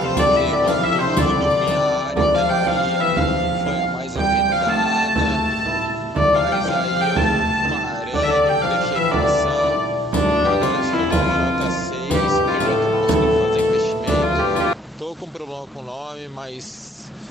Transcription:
Already playing: hammered dulcimer D4 F4 G4 A4
0.00 bass clarinet C3, hammered dulcimer C4, hurdy-gurdy C5, riq, frame drum
0.16 bass clarinet D3, hammered dulcimer D4, hurdy-gurdy D5, riq, frame drum
0.34 hammered dulcimer E4, hurdy-gurdy E5
0.49 bass clarinet D3, hammered dulcimer D4, hurdy-gurdy D5, frame drum
0.66 bass clarinet F3, hammered dulcimer F4, hurdy-gurdy F5, riq, frame drum
0.83 hammered dulcimer E4, hurdy-gurdy E5, frame drum
0.99 bass clarinet C3, hammered dulcimer C4, hurdy-gurdy C5, riq, frame drum
1.15 bass clarinet D3, hammered dulcimer D4, hurdy-gurdy D5, riq, frame drum
1.34 frame drum
1.50 riq
1.67 riq, frame drum
1.83 frame drum
2.15 bass clarinet D3, hammered dulcimer D4, hurdy-gurdy D5, frame drum
2.33 bass clarinet F3, hammered dulcimer F4, hurdy-gurdy F5, frame drum
2.49 hammered dulcimer G4, hurdy-gurdy G5
2.65 bass clarinet F3, hammered dulcimer F4, hurdy-gurdy F5, frame drum
2.99 bass clarinet E3, hammered dulcimer E4, hurdy-gurdy E5, frame drum
3.17 bass clarinet F3, hammered dulcimer F4, hurdy-gurdy F5, frame drum
3.34 frame drum
3.51 frame drum
3.66 hammered dulcimer F4, frame drum
4.00 frame drum
4.15 bass clarinet G3, hammered dulcimer G4, hurdy-gurdy G5, frame drum
4.32 bass clarinet G3, frame drum
4.49 bass clarinet F3, hammered dulcimer F4, hurdy-gurdy F5, frame drum
4.66 bass clarinet A3, hammered dulcimer A4, hurdy-gurdy A5, frame drum
4.99 frame drum
5.15 bass clarinet A3, hammered dulcimer A4, hurdy-gurdy A5, frame drum
5.66 hammered dulcimer E4, frame drum
5.84 frame drum
6.14 bass clarinet D3, hammered dulcimer D4, hurdy-gurdy D5, frame drum
6.31 bass clarinet F3, hammered dulcimer F4, hurdy-gurdy F5, frame drum
6.46 bass clarinet G3, hammered dulcimer G4, frame drum
6.52 hurdy-gurdy G5
6.64 bass clarinet F3, hammered dulcimer F4, frame drum
6.68 hurdy-gurdy F5
6.91 hammered dulcimer A4
6.96 hammered dulcimer G4, frame drum
7.01 hurdy-gurdy G5
7.11 bass clarinet A3, hammered dulcimer A4
7.16 hurdy-gurdy A5, frame drum
7.32 frame drum
7.49 frame drum
7.65 frame drum
7.98 frame drum
8.13 bass clarinet D3, hammered dulcimer D4, hurdy-gurdy D5, frame drum
8.23 bass clarinet D3, hurdy-gurdy E5
8.28 hammered dulcimer D4, hurdy-gurdy D5, frame drum
8.48 hammered dulcimer G4, hurdy-gurdy G5, frame drum
8.62 bass clarinet F3, hammered dulcimer F4, hurdy-gurdy F5, frame drum
8.79 bass clarinet F3, hammered dulcimer F4
8.95 bass clarinet E3, hammered dulcimer E4, hurdy-gurdy E5, frame drum
9.11 bass clarinet D3, hammered dulcimer D4, hurdy-gurdy D5, frame drum
9.47 frame drum
9.64 frame drum
9.81 frame drum
10.12 bass clarinet D2, hammered dulcimer D3, hurdy-gurdy D4, riq, frame drum
10.29 hammered dulcimer F3, frame drum
10.44 bass clarinet G2, hammered dulcimer G3, hurdy-gurdy G4, frame drum
10.60 bass clarinet F2, hammered dulcimer F3, hurdy-gurdy F4, riq, frame drum
10.75 hammered dulcimer F3
10.93 bass clarinet E2, hammered dulcimer E3, hurdy-gurdy E4, frame drum
11.10 bass clarinet F2, hammered dulcimer F3, hurdy-gurdy F4, riq, frame drum
11.29 frame drum
11.45 frame drum
11.61 hammered dulcimer F3, riq, frame drum
11.95 frame drum
12.09 bass clarinet G2, hammered dulcimer G3, hurdy-gurdy G4, riq, frame drum
12.25 bass clarinet G2, hammered dulcimer G3, frame drum
12.42 bass clarinet F2, hammered dulcimer F3, frame drum
12.47 hurdy-gurdy F4
12.59 bass clarinet A2, hammered dulcimer A3, riq, frame drum
12.64 hurdy-gurdy A4
12.93 hammered dulcimer B3, frame drum
13.08 bass clarinet A2, hammered dulcimer A3, riq, frame drum
13.14 hurdy-gurdy A4
13.26 frame drum
13.43 frame drum
13.59 riq, frame drum
13.75 frame drum
13.92 riq
14.07 bass clarinet D2, hammered dulcimer D3, hurdy-gurdy D4, riq, frame drum
14.22 hammered dulcimer F3, hurdy-gurdy F4, frame drum
14.39 bass clarinet G2, hurdy-gurdy G4, frame drum
14.55 bass clarinet F2, hammered dulcimer F3, hurdy-gurdy F4, riq, frame drum
14.60 bass clarinet G2, hurdy-gurdy G4
14.67 bass clarinet F2, hurdy-gurdy F4

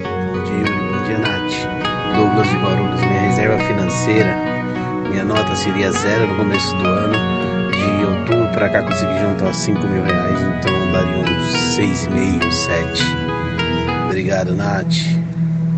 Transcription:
Already playing: clean electric guitar A#3 C#4 G#4
0.05 ambient pad B2 F#3 D#4 B4, clean electric guitar F#3
0.34 clean electric guitar B3
0.64 clean electric guitar D#4 C#5
0.93 clean electric guitar B3
1.22 clean electric guitar D#4 B4
1.52 clean electric guitar F#4
1.81 clean electric guitar D#4 G#4
2.11 clean electric guitar B3 F#4
2.40 clean electric guitar F#3
2.44 clean electric guitar G#4
2.69 clean electric guitar B3
2.99 clean electric guitar D#4 F#4
3.28 clean electric guitar B3
3.58 clean electric guitar D#4
3.88 clean electric guitar F#4
4.17 clean electric guitar D#4
4.46 clean electric guitar B3
4.75 ambient pad F#2 A#3 G#4, clean electric guitar F#3
5.05 clean electric guitar A#3
5.35 clean electric guitar C#4 G#4
5.64 clean electric guitar A#3
5.94 clean electric guitar B3 A#4
6.09 clean electric guitar C#4
6.23 clean electric guitar G#4
6.52 clean electric guitar C#4 C#5
6.81 clean electric guitar A#3 D#5
7.11 clean electric guitar F#3 C#5
7.40 clean electric guitar A#3
7.69 clean electric guitar C#4 D#5
7.99 clean electric guitar A#3
8.19 clean electric guitar C#5
8.28 clean electric guitar C#4 E5
8.57 clean electric guitar G#4
8.87 clean electric guitar C#4 E5
9.17 clean electric guitar A#3
9.45 ambient pad E2 E3 B3 G#4, clean electric guitar E3
9.76 clean electric guitar B3
10.06 clean electric guitar E4 D#5
10.35 clean electric guitar B3
10.65 clean electric guitar E4 C#5
10.94 clean electric guitar G#4
11.23 clean electric guitar E4 B4
11.53 clean electric guitar B3 A#4
11.82 clean electric guitar E3
12.11 clean electric guitar B3
12.41 clean electric guitar E4 C#5
12.70 clean electric guitar B3
13.00 clean electric guitar E4 B4
13.29 clean electric guitar G#4
13.58 clean electric guitar E4 A#4
13.87 clean electric guitar B3 G#4

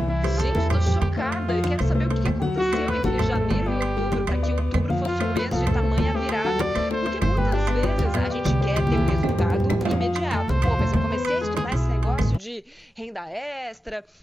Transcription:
Already playing: upright bass C2
0.08 grand piano E3 E4 E5, trumpet E4, high conga
0.24 grand piano G3 G4 C5, high conga, high timbale, claves
0.38 trumpet A4, high conga, high timbale, low timbale
0.55 upright bass E2, grand piano E3 E4 E5, high conga
0.70 grand piano G3 G4 C5, trumpet G4, high conga, low conga, high timbale, claves
0.86 grand piano G3 G4 C5, high conga, low conga
1.01 upright bass F2, trumpet G4, high conga, high timbale, low timbale
1.17 grand piano A3 A4 C5, trumpet F4, high conga
1.32 high conga, high timbale, claves
1.48 grand piano F3 F4 F5, high conga
1.64 high conga, high timbale, low timbale
1.79 upright bass C2, grand piano A3 A4 C5, high conga, high timbale, claves
1.95 grand piano A3 A4 C5, high conga
2.10 grand piano A3 A4 C5, high conga, high timbale
2.26 upright bass D2, high conga, high timbale, low timbale, claves
2.42 grand piano F#3 F#4 F#5, high conga
2.57 grand piano F#3 F#4 F#5, trumpet F#4, high conga
2.72 grand piano A3 A4 C5, high conga, high timbale, claves
2.88 trumpet B4, high conga, high timbale, low timbale
3.03 upright bass A1, grand piano F#3 F#4 F#5, trumpet A4, high conga
3.18 grand piano A3 A4 C5, high conga, low conga, high timbale, claves
3.34 grand piano A3 A4 C5, high conga, low conga
3.50 upright bass G1, trumpet A4, high conga, high timbale, low timbale
3.66 grand piano B3 B4 D5, trumpet G4, high conga
3.81 high conga, high timbale, claves
3.97 grand piano G3 G4 G5, high conga
4.12 high conga, high timbale, low timbale
4.27 upright bass D2, grand piano B3 B4 D5, high conga, high timbale, claves
4.43 grand piano B3 B4 D5, high conga
4.58 grand piano B3 B4 D5, high conga, high timbale
4.74 upright bass F2, high conga, high timbale, low timbale, claves
4.90 grand piano F3 F4 F5, high conga
5.05 grand piano F3 F4 F5, trumpet F4, high bongo, high conga
5.20 grand piano A3 A4 C5, high conga, high timbale, claves
5.36 trumpet B4, high bongo, high conga, high timbale, low timbale
5.51 upright bass C2, grand piano F3 F4 F5, trumpet A4, high conga
5.66 grand piano A3 A4 C5, high bongo, high conga, low conga, high timbale, claves
5.83 grand piano A3 A4 C5, high conga
5.98 upright bass D2, trumpet A4, high bongo, low bongo, high conga, high timbale, low timbale
6.13 grand piano A3 A4 C5, trumpet G4, high conga
6.29 trumpet A4, high bongo, high conga, high timbale, claves
6.44 grand piano F#3 F#4 F#5, high bongo, high conga
6.59 trumpet D5, high bongo, high conga, high timbale, low timbale
6.75 upright bass D2, grand piano A3 A4 C5, high conga, high timbale, claves
6.91 grand piano A3 A4 C5, trumpet C5, high bongo, high conga
7.06 grand piano A3 A4 C5, high bongo, high conga, high timbale
7.21 upright bass G1, trumpet C5, high bongo, low bongo, high conga, high timbale, low timbale, claves
7.37 grand piano G3 G4 G5, trumpet B4, high bongo, high conga
7.52 grand piano G3 G4 G5, trumpet D4, high bongo, high conga
7.67 grand piano B3 B4 D5, high conga, high timbale, claves
7.83 trumpet G4, high bongo, high conga, high timbale, low timbale
7.98 upright bass D2, grand piano G3 G4 G5, high conga
8.05 trumpet F4
8.14 grand piano B3 B4 D5, high bongo, high conga, low conga, high timbale, claves
8.30 grand piano B3 B4 D5, trumpet G4, high conga
8.45 upright bass C2, high bongo, low bongo, high conga, high timbale, low timbale
8.61 grand piano G3 G4 C5, trumpet G4, high conga
8.76 high bongo, high conga, high timbale, claves
8.87 high conga
8.92 grand piano E3 E4 E5, high bongo
8.98 high conga
9.08 high bongo, high conga, high timbale, low timbale
9.18 high conga
9.23 upright bass G2, grand piano G3 G4 C5, high timbale, claves
9.29 low conga
9.39 grand piano G3 G4 C5, high bongo, low conga
9.50 low conga
9.54 grand piano G3 G4 C5, high bongo
9.60 low conga
9.70 upright bass F2, high bongo, low bongo, low conga, low timbale, claves
9.81 grand piano F3, low conga
9.85 grand piano F4 F5, high bongo, low timbale
9.91 low conga
10.00 grand piano F3 F4 F5, high conga
10.15 high conga, high timbale, claves
10.31 grand piano A3 A4 A5, trumpet A4, high conga, high timbale, low timbale
10.48 upright bass C2, trumpet C5, high conga
10.62 grand piano F3 F4 F5, high conga, low conga, high timbale, claves
10.79 grand piano A3 A4 A5, high conga, low conga
10.94 upright bass E2, trumpet C5, high conga, high timbale, low timbale
11.10 grand piano B3 B4 B5, high conga
11.25 trumpet B4, high conga, high timbale, claves
11.41 grand piano G#3 G#4 G#5, trumpet G#4, high conga
11.57 trumpet G#4, high conga, high timbale, low timbale
11.72 upright bass B1, grand piano E4 E5 E6, trumpet G#4, high conga, high timbale, claves
11.88 high conga
12.03 grand piano G#3 G#4 G#5, high conga, high timbale
12.18 upright bass A1, high conga, high timbale, low timbale, claves
12.34 grand piano E3 E4 E5, high conga

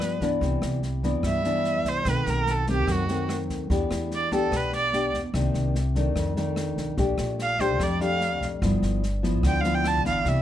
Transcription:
Already playing: nylon-string guitar G2 F3 B3 D4, erhu B4
0.00 cross-stick, snare
0.21 upright bass G1, nylon-string guitar E3 B3 D4, kick, snare
0.41 upright bass C2, nylon-string guitar C3, kick, snare
0.62 upright bass C2, cross-stick, snare
0.82 snare
1.03 nylon-string guitar E3 B3 D4, kick, snare
1.23 upright bass G2, nylon-string guitar G2, kick, cross-stick, snare
1.27 erhu E5
1.44 nylon-string guitar E3 B3 D4, snare
1.64 snare
1.85 upright bass C2, erhu C5, kick, snare
2.05 upright bass B1, nylon-string guitar B2 D#3 A3 C4, kick, cross-stick, snare
2.10 erhu B4
2.26 upright bass B1, erhu A#4, snare
2.46 snare
2.51 erhu A4
2.67 nylon-string guitar D#3 A3 C4, erhu G4, kick, snare
2.87 upright bass F#2, nylon-string guitar F#2, kick, cross-stick, snare
2.91 erhu F#4
3.08 nylon-string guitar D#3 A3 C4, snare
3.29 cross-stick, snare
3.49 upright bass D#2, kick, snare
3.70 upright bass E2, nylon-string guitar E3 B3 D4 G4, kick, snare
3.91 upright bass E2, cross-stick, snare
4.11 snare
4.15 erhu D5
4.31 nylon-string guitar B3 D4 G4, erhu A4, kick, snare
4.52 upright bass B1, nylon-string guitar B2, kick, cross-stick, snare
4.56 erhu B4
4.72 erhu D5, snare
4.93 nylon-string guitar B3 D4 G4, snare
5.13 upright bass E2, kick, snare
5.34 upright bass C2, nylon-string guitar C3 D#3 A#3 D4, kick, cross-stick, snare
5.54 upright bass C2, snare
5.75 snare
5.95 nylon-string guitar D#3 A3 D4, kick, snare
6.16 upright bass F2, nylon-string guitar F2, kick, cross-stick, snare
6.36 nylon-string guitar D#3 A3 D4, snare
6.56 cross-stick, snare
6.77 upright bass B1, kick, snare
6.97 upright bass A#1, nylon-string guitar A#2 A3 D4 G4, kick, snare
7.18 upright bass A#1, cross-stick, snare
7.39 erhu F5, snare
7.59 nylon-string guitar A3 D4 G4, erhu C5, kick, snare
7.80 upright bass F2, nylon-string guitar F2, erhu D5, kick, cross-stick, snare
8.00 nylon-string guitar A3 D4 G4, erhu F5, snare
8.21 snare
8.41 upright bass A#1, kick, snare
8.62 upright bass G1, nylon-string guitar G2 F3 B3 E4, kick, cross-stick, snare
8.82 upright bass G1, snare
9.03 snare
9.23 nylon-string guitar F3 B3 E4, kick, snare
9.43 upright bass D2, nylon-string guitar D3, erhu G5, kick, cross-stick, snare
9.61 nylon-string guitar F3, erhu F5, snare
9.65 nylon-string guitar B3 E4
9.75 erhu G5
9.84 erhu A5, cross-stick, snare
10.05 upright bass G1, nylon-string guitar E3 B3 D4, erhu F5, kick, snare
10.25 upright bass C2, nylon-string guitar C3, erhu E5, kick, snare

